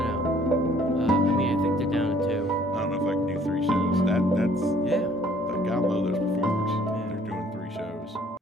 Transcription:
Already playing: E1 E2 E3 C4 C5 E5 C6
0.25 E3 E5
0.46 C4
0.51 C5
0.65 E3
0.79 E5
0.88 C4
1.08 G1 G2 B5
1.30 D3
1.37 D5
1.50 D4
1.65 B4
1.72 D3
1.93 D4 D5
2.19 B4
2.49 B5
2.78 D3 D5
3.01 D4
3.07 B4
3.23 D3
3.36 D5
3.45 D4
3.68 F#1 F#2 C6
3.92 F#3
3.99 D5
4.17 D4
4.31 C5
4.39 F#3
4.62 D4 D5
4.92 C5
5.24 C6
5.53 F#3 D5
5.76 D4
5.84 C5
6.00 F#3
6.13 D5
6.21 D4
6.43 A2 C6
6.86 E5
7.31 A5
7.75 E5
8.15 C6

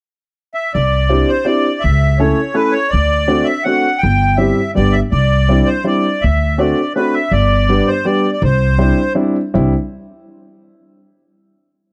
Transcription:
0.54 E5
0.74 C2 D5
1.09 C4 D4 E4 G4
1.28 C5
1.45 C4 D4 E4 G4 D5
1.80 E5
1.84 C#2
2.18 A3 C#4 E4 A4 C#5
2.54 A3 C#4 E4 A4 B4
2.72 C#5
2.90 D2 D5
3.28 A3 C4 D4 F#4
3.44 E5
3.64 A3 C4 D4 F#4 F#5
3.98 G5
4.03 G1
4.36 G3 C4 E4 G4 E5
4.75 G1 G3 B3 D4 G4 D5
4.92 E5
5.11 C2 D5
5.49 G3 C4 D4 E4
5.66 C5
5.84 G3 C4 D4 E4 D5
6.21 D2 E5
6.58 A3 C4 D4 F#4 D5
6.95 A3 C4 D4 F#4 B4
7.14 E5
7.31 G1 D5
7.69 G3 B3 D4 G4
7.88 C5
8.04 G3 B3 D4 G4 D5
8.32 D5
8.42 C2 C5
8.78 G3 C4 D4 E4
9.15 G3 C4 D4 E4
9.54 C2 G3 C4 D4 E4

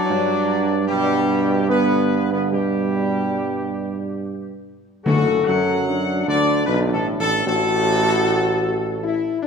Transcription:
Already playing: F#3 D4 D5
0.10 G2
0.88 B2 G3 G4
1.68 D3 B3 B4
2.31 D3 B3 B4
2.51 B2 G3 G4
5.05 F#1 F#2 D3 F#4 A4
5.46 F#2 F#3 F#5
5.88 D4
6.26 D2 D3 D5
6.66 B1 B2 B4
6.92 A1 A2 A4
7.19 A1 A2 A4
7.45 A1 A2 F#4 A4
9.03 E4
9.43 D4

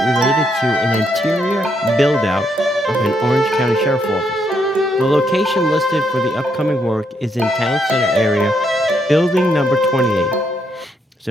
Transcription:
Already playing: E5 G5
0.00 G5
0.16 C6
0.21 A5
0.45 G5
0.69 low woodblock
0.93 E5
1.02 E5
1.07 E5
1.14 D5 E5
1.23 E5
1.30 E5
1.36 E5
1.40 C5 E5
1.51 E5
1.64 E5, high woodblock
1.87 D5
2.14 C5
2.36 D5
2.57 D5, low woodblock
2.85 A4 C5
2.91 D4 C5
2.98 E4 G4
3.05 A4
3.20 A4
3.29 A4
3.37 A4
3.52 A4, high woodblock
3.58 A4
3.68 A4
3.75 C5
3.81 C5
3.97 A4
4.03 A4
4.46 G4, low woodblock
4.52 G4
4.75 G4
4.96 C5
5.00 C5
5.08 C5
5.14 C5
5.23 C5
5.29 C5
5.39 C5
5.45 C5, high woodblock
5.54 C5
5.67 C5
5.74 C5
5.82 C5
5.89 C5
5.96 C5
6.02 C5
6.09 C5
6.16 C5
6.23 C5
6.31 C5
6.41 C5, high woodblock, low woodblock
6.47 C5
6.55 C5
6.61 C5
6.68 C5
7.40 E5, high woodblock
7.66 G5
7.89 E5
8.12 D5
8.37 C5, high woodblock, low woodblock
8.63 E5
8.88 D5
8.94 C5
9.02 D5
9.36 C5, high woodblock
9.45 C5
9.51 C5
9.59 C5
9.67 C5
9.77 C5
9.83 C5
9.88 C5
9.99 C5
10.04 C5
10.10 C5
10.17 C5
10.31 E5, high woodblock, low woodblock

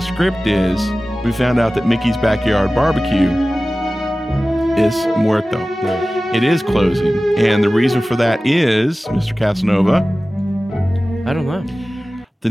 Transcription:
Already playing: A#1 F#3 C#5 F#5 A#5
0.29 C#5 E5 A#5
0.70 G#3 D#5
1.10 A#3 C#5 G#5
1.51 F#5
1.90 B1 B3 B4 D#5 F#5
2.32 D#5
2.71 C#4 D#5 F#5
3.11 G#5
3.50 D#4 D#5 F#5
4.28 C#2 E4
5.07 A#4 E5
5.47 F#4
5.86 A#4 E5
6.65 B1 G#4
7.47 B4 D#5 F#5
7.88 F#4
8.27 D#4 B4 D#5 F#5
9.07 A1 B4 D#5 F#5
9.49 F#3
9.88 G1 B4 E5
10.31 G3
10.73 F#1 A#3 G#4 E5 F#5
11.62 B1 B3

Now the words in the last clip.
script is we found out that Mickey's Backyard Barbecue is muerto. Yeah. It is closing, and the reason for that is Mr. Casanova, I don't know. the